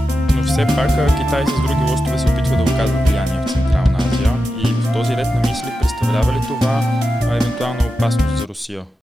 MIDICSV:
0, 0, Header, 1, 6, 480
1, 0, Start_track
1, 0, Tempo, 394997
1, 354, Time_signature, 5, 2, 24, 8
1, 10282, End_track
2, 0, Start_track
2, 0, Title_t, "Flute"
2, 0, Program_c, 0, 73
2, 585, Note_on_c, 0, 77, 89
2, 678, Note_on_c, 0, 79, 77
2, 696, Note_off_c, 0, 77, 0
2, 761, Note_on_c, 0, 77, 92
2, 779, Note_off_c, 0, 79, 0
2, 1305, Note_on_c, 0, 81, 96
2, 1323, Note_off_c, 0, 77, 0
2, 1778, Note_on_c, 0, 84, 88
2, 1796, Note_off_c, 0, 81, 0
2, 2021, Note_on_c, 0, 81, 89
2, 2039, Note_off_c, 0, 84, 0
2, 2504, Note_on_c, 0, 76, 82
2, 2522, Note_off_c, 0, 81, 0
2, 4671, Note_off_c, 0, 76, 0
2, 5896, Note_on_c, 0, 77, 81
2, 6623, Note_on_c, 0, 79, 81
2, 6642, Note_off_c, 0, 77, 0
2, 7079, Note_on_c, 0, 82, 92
2, 7098, Note_off_c, 0, 79, 0
2, 7557, Note_on_c, 0, 81, 91
2, 7575, Note_off_c, 0, 82, 0
2, 8046, Note_on_c, 0, 79, 89
2, 8064, Note_off_c, 0, 81, 0
2, 8534, Note_on_c, 0, 77, 84
2, 8552, Note_off_c, 0, 79, 0
2, 8777, Note_on_c, 0, 74, 72
2, 8795, Note_off_c, 0, 77, 0
2, 9724, Note_off_c, 0, 74, 0
2, 10282, End_track
3, 0, Start_track
3, 0, Title_t, "Grand piano"
3, 0, Program_c, 1, 0
3, 103, Note_on_c, 1, 60, 75
3, 296, Note_off_c, 1, 60, 0
3, 344, Note_on_c, 1, 60, 86
3, 727, Note_off_c, 1, 60, 0
3, 828, Note_on_c, 1, 62, 77
3, 1020, Note_off_c, 1, 62, 0
3, 1062, Note_on_c, 1, 60, 59
3, 1257, Note_off_c, 1, 60, 0
3, 1303, Note_on_c, 1, 64, 75
3, 1497, Note_off_c, 1, 64, 0
3, 1546, Note_on_c, 1, 62, 70
3, 1928, Note_off_c, 1, 62, 0
3, 2027, Note_on_c, 1, 64, 78
3, 2409, Note_off_c, 1, 64, 0
3, 2509, Note_on_c, 1, 60, 73
3, 2702, Note_off_c, 1, 60, 0
3, 2748, Note_on_c, 1, 58, 82
3, 3130, Note_off_c, 1, 58, 0
3, 3228, Note_on_c, 1, 62, 66
3, 3421, Note_off_c, 1, 62, 0
3, 3468, Note_on_c, 1, 60, 69
3, 3661, Note_off_c, 1, 60, 0
3, 3716, Note_on_c, 1, 64, 77
3, 3906, Note_off_c, 1, 64, 0
3, 3954, Note_on_c, 1, 60, 70
3, 4333, Note_off_c, 1, 60, 0
3, 4432, Note_on_c, 1, 64, 70
3, 4812, Note_off_c, 1, 64, 0
3, 4915, Note_on_c, 1, 60, 74
3, 5105, Note_off_c, 1, 60, 0
3, 5155, Note_on_c, 1, 58, 71
3, 5533, Note_off_c, 1, 58, 0
3, 5636, Note_on_c, 1, 62, 71
3, 5826, Note_off_c, 1, 62, 0
3, 5879, Note_on_c, 1, 60, 66
3, 6067, Note_off_c, 1, 60, 0
3, 6118, Note_on_c, 1, 64, 68
3, 6306, Note_off_c, 1, 64, 0
3, 6353, Note_on_c, 1, 62, 59
3, 6731, Note_off_c, 1, 62, 0
3, 6839, Note_on_c, 1, 65, 63
3, 7215, Note_off_c, 1, 65, 0
3, 7322, Note_on_c, 1, 60, 72
3, 7508, Note_off_c, 1, 60, 0
3, 7556, Note_on_c, 1, 58, 70
3, 7933, Note_off_c, 1, 58, 0
3, 8040, Note_on_c, 1, 62, 70
3, 8226, Note_off_c, 1, 62, 0
3, 8276, Note_on_c, 1, 60, 62
3, 8464, Note_off_c, 1, 60, 0
3, 8516, Note_on_c, 1, 64, 74
3, 8704, Note_off_c, 1, 64, 0
3, 8760, Note_on_c, 1, 62, 68
3, 9134, Note_off_c, 1, 62, 0
3, 9233, Note_on_c, 1, 65, 66
3, 9609, Note_off_c, 1, 65, 0
3, 9713, Note_on_c, 1, 60, 70
3, 9901, Note_off_c, 1, 60, 0
3, 9948, Note_on_c, 1, 60, 90
3, 10282, Note_off_c, 1, 60, 0
3, 10282, End_track
4, 0, Start_track
4, 0, Title_t, "Hollow-body jazz guitar"
4, 0, Program_c, 2, 26
4, 831, Note_on_c, 2, 52, 59
4, 836, Note_on_c, 2, 57, 55
4, 840, Note_on_c, 2, 62, 52
4, 849, Note_on_c, 2, 67, 53
4, 1296, Note_off_c, 2, 52, 0
4, 1303, Note_off_c, 2, 57, 0
4, 1304, Note_off_c, 2, 62, 0
4, 1310, Note_on_c, 2, 52, 61
4, 1313, Note_on_c, 2, 57, 52
4, 1323, Note_on_c, 2, 62, 48
4, 1324, Note_on_c, 2, 64, 73
4, 1513, Note_off_c, 2, 67, 0
4, 1987, Note_off_c, 2, 52, 0
4, 1990, Note_off_c, 2, 57, 0
4, 1991, Note_off_c, 2, 62, 0
4, 1994, Note_off_c, 2, 64, 0
4, 3230, Note_on_c, 2, 52, 65
4, 3239, Note_on_c, 2, 62, 66
4, 3242, Note_on_c, 2, 57, 59
4, 3250, Note_on_c, 2, 67, 75
4, 3573, Note_off_c, 2, 52, 0
4, 3575, Note_off_c, 2, 57, 0
4, 3577, Note_off_c, 2, 62, 0
4, 3578, Note_off_c, 2, 67, 0
4, 3707, Note_on_c, 2, 52, 81
4, 3716, Note_on_c, 2, 57, 56
4, 3717, Note_on_c, 2, 62, 61
4, 3723, Note_on_c, 2, 64, 82
4, 3882, Note_off_c, 2, 52, 0
4, 3884, Note_off_c, 2, 57, 0
4, 3886, Note_off_c, 2, 62, 0
4, 3889, Note_off_c, 2, 64, 0
4, 10282, End_track
5, 0, Start_track
5, 0, Title_t, "Picked electric bass"
5, 0, Program_c, 3, 34
5, 0, Note_on_c, 3, 38, 85
5, 307, Note_off_c, 3, 38, 0
5, 354, Note_on_c, 3, 38, 87
5, 578, Note_off_c, 3, 38, 0
5, 587, Note_on_c, 3, 38, 82
5, 702, Note_off_c, 3, 38, 0
5, 708, Note_on_c, 3, 45, 81
5, 820, Note_off_c, 3, 45, 0
5, 827, Note_on_c, 3, 38, 98
5, 1745, Note_off_c, 3, 38, 0
5, 1909, Note_on_c, 3, 38, 88
5, 2137, Note_off_c, 3, 38, 0
5, 2145, Note_on_c, 3, 38, 84
5, 2710, Note_off_c, 3, 38, 0
5, 2754, Note_on_c, 3, 36, 89
5, 2980, Note_off_c, 3, 36, 0
5, 2985, Note_on_c, 3, 36, 79
5, 3098, Note_off_c, 3, 36, 0
5, 3106, Note_on_c, 3, 40, 84
5, 3221, Note_off_c, 3, 40, 0
5, 3228, Note_on_c, 3, 36, 89
5, 4145, Note_off_c, 3, 36, 0
5, 4314, Note_on_c, 3, 36, 87
5, 4539, Note_off_c, 3, 36, 0
5, 4559, Note_on_c, 3, 36, 80
5, 5117, Note_off_c, 3, 36, 0
5, 5163, Note_on_c, 3, 34, 71
5, 5384, Note_off_c, 3, 34, 0
5, 5631, Note_on_c, 3, 46, 86
5, 6305, Note_off_c, 3, 46, 0
5, 6351, Note_on_c, 3, 34, 66
5, 6465, Note_off_c, 3, 34, 0
5, 6476, Note_on_c, 3, 34, 73
5, 6700, Note_off_c, 3, 34, 0
5, 7316, Note_on_c, 3, 46, 74
5, 7539, Note_off_c, 3, 46, 0
5, 7563, Note_on_c, 3, 34, 85
5, 7783, Note_off_c, 3, 34, 0
5, 8032, Note_on_c, 3, 46, 79
5, 8704, Note_off_c, 3, 46, 0
5, 8754, Note_on_c, 3, 34, 76
5, 8861, Note_off_c, 3, 34, 0
5, 8869, Note_on_c, 3, 34, 81
5, 9094, Note_off_c, 3, 34, 0
5, 9708, Note_on_c, 3, 46, 81
5, 9933, Note_off_c, 3, 46, 0
5, 9956, Note_on_c, 3, 38, 88
5, 10177, Note_off_c, 3, 38, 0
5, 10282, End_track
6, 0, Start_track
6, 0, Title_t, "Drums"
6, 114, Note_on_c, 9, 42, 58
6, 235, Note_off_c, 9, 42, 0
6, 355, Note_on_c, 9, 36, 99
6, 357, Note_on_c, 9, 42, 75
6, 476, Note_off_c, 9, 36, 0
6, 478, Note_off_c, 9, 42, 0
6, 594, Note_on_c, 9, 42, 59
6, 715, Note_off_c, 9, 42, 0
6, 834, Note_on_c, 9, 38, 90
6, 834, Note_on_c, 9, 42, 82
6, 956, Note_off_c, 9, 38, 0
6, 956, Note_off_c, 9, 42, 0
6, 1077, Note_on_c, 9, 36, 78
6, 1080, Note_on_c, 9, 38, 37
6, 1080, Note_on_c, 9, 42, 68
6, 1199, Note_off_c, 9, 36, 0
6, 1201, Note_off_c, 9, 38, 0
6, 1201, Note_off_c, 9, 42, 0
6, 1318, Note_on_c, 9, 36, 99
6, 1318, Note_on_c, 9, 42, 78
6, 1439, Note_off_c, 9, 36, 0
6, 1439, Note_off_c, 9, 42, 0
6, 1557, Note_on_c, 9, 42, 59
6, 1679, Note_off_c, 9, 42, 0
6, 1793, Note_on_c, 9, 38, 105
6, 1793, Note_on_c, 9, 42, 77
6, 1915, Note_off_c, 9, 38, 0
6, 1915, Note_off_c, 9, 42, 0
6, 2036, Note_on_c, 9, 42, 64
6, 2158, Note_off_c, 9, 42, 0
6, 2275, Note_on_c, 9, 42, 71
6, 2396, Note_off_c, 9, 42, 0
6, 2520, Note_on_c, 9, 42, 62
6, 2641, Note_off_c, 9, 42, 0
6, 2759, Note_on_c, 9, 42, 68
6, 2760, Note_on_c, 9, 36, 90
6, 2881, Note_off_c, 9, 42, 0
6, 2882, Note_off_c, 9, 36, 0
6, 2999, Note_on_c, 9, 42, 57
6, 3120, Note_off_c, 9, 42, 0
6, 3239, Note_on_c, 9, 38, 101
6, 3239, Note_on_c, 9, 42, 82
6, 3361, Note_off_c, 9, 38, 0
6, 3361, Note_off_c, 9, 42, 0
6, 3481, Note_on_c, 9, 42, 68
6, 3602, Note_off_c, 9, 42, 0
6, 3723, Note_on_c, 9, 36, 87
6, 3725, Note_on_c, 9, 42, 86
6, 3845, Note_off_c, 9, 36, 0
6, 3847, Note_off_c, 9, 42, 0
6, 3967, Note_on_c, 9, 42, 67
6, 4089, Note_off_c, 9, 42, 0
6, 4205, Note_on_c, 9, 38, 62
6, 4326, Note_off_c, 9, 38, 0
6, 4525, Note_on_c, 9, 36, 75
6, 4646, Note_off_c, 9, 36, 0
6, 4686, Note_on_c, 9, 36, 87
6, 4687, Note_on_c, 9, 45, 63
6, 4808, Note_off_c, 9, 36, 0
6, 4809, Note_off_c, 9, 45, 0
6, 4848, Note_on_c, 9, 38, 94
6, 4969, Note_off_c, 9, 38, 0
6, 5005, Note_on_c, 9, 38, 88
6, 5127, Note_off_c, 9, 38, 0
6, 5166, Note_on_c, 9, 36, 99
6, 5167, Note_on_c, 9, 42, 69
6, 5287, Note_off_c, 9, 36, 0
6, 5288, Note_off_c, 9, 42, 0
6, 5407, Note_on_c, 9, 42, 52
6, 5528, Note_off_c, 9, 42, 0
6, 5647, Note_on_c, 9, 38, 94
6, 5647, Note_on_c, 9, 42, 60
6, 5769, Note_off_c, 9, 38, 0
6, 5769, Note_off_c, 9, 42, 0
6, 5889, Note_on_c, 9, 42, 55
6, 6010, Note_off_c, 9, 42, 0
6, 6129, Note_on_c, 9, 42, 67
6, 6250, Note_off_c, 9, 42, 0
6, 6369, Note_on_c, 9, 42, 59
6, 6491, Note_off_c, 9, 42, 0
6, 6608, Note_on_c, 9, 38, 103
6, 6608, Note_on_c, 9, 42, 69
6, 6730, Note_off_c, 9, 38, 0
6, 6730, Note_off_c, 9, 42, 0
6, 6848, Note_on_c, 9, 42, 57
6, 6969, Note_off_c, 9, 42, 0
6, 7083, Note_on_c, 9, 42, 65
6, 7086, Note_on_c, 9, 36, 91
6, 7204, Note_off_c, 9, 42, 0
6, 7207, Note_off_c, 9, 36, 0
6, 7329, Note_on_c, 9, 42, 65
6, 7451, Note_off_c, 9, 42, 0
6, 7565, Note_on_c, 9, 36, 82
6, 7565, Note_on_c, 9, 42, 74
6, 7686, Note_off_c, 9, 36, 0
6, 7686, Note_off_c, 9, 42, 0
6, 7804, Note_on_c, 9, 38, 30
6, 7804, Note_on_c, 9, 42, 54
6, 7925, Note_off_c, 9, 38, 0
6, 7925, Note_off_c, 9, 42, 0
6, 8036, Note_on_c, 9, 38, 100
6, 8036, Note_on_c, 9, 42, 70
6, 8157, Note_off_c, 9, 38, 0
6, 8157, Note_off_c, 9, 42, 0
6, 8283, Note_on_c, 9, 42, 61
6, 8405, Note_off_c, 9, 42, 0
6, 8524, Note_on_c, 9, 42, 75
6, 8645, Note_off_c, 9, 42, 0
6, 8763, Note_on_c, 9, 42, 62
6, 8884, Note_off_c, 9, 42, 0
6, 8998, Note_on_c, 9, 38, 103
6, 8998, Note_on_c, 9, 42, 76
6, 9120, Note_off_c, 9, 38, 0
6, 9120, Note_off_c, 9, 42, 0
6, 9242, Note_on_c, 9, 42, 53
6, 9364, Note_off_c, 9, 42, 0
6, 9478, Note_on_c, 9, 42, 67
6, 9480, Note_on_c, 9, 36, 91
6, 9600, Note_off_c, 9, 42, 0
6, 9602, Note_off_c, 9, 36, 0
6, 9717, Note_on_c, 9, 42, 55
6, 9839, Note_off_c, 9, 42, 0
6, 9955, Note_on_c, 9, 42, 67
6, 9958, Note_on_c, 9, 36, 95
6, 10076, Note_off_c, 9, 42, 0
6, 10080, Note_off_c, 9, 36, 0
6, 10198, Note_on_c, 9, 38, 28
6, 10198, Note_on_c, 9, 42, 52
6, 10282, Note_off_c, 9, 38, 0
6, 10282, Note_off_c, 9, 42, 0
6, 10282, End_track
0, 0, End_of_file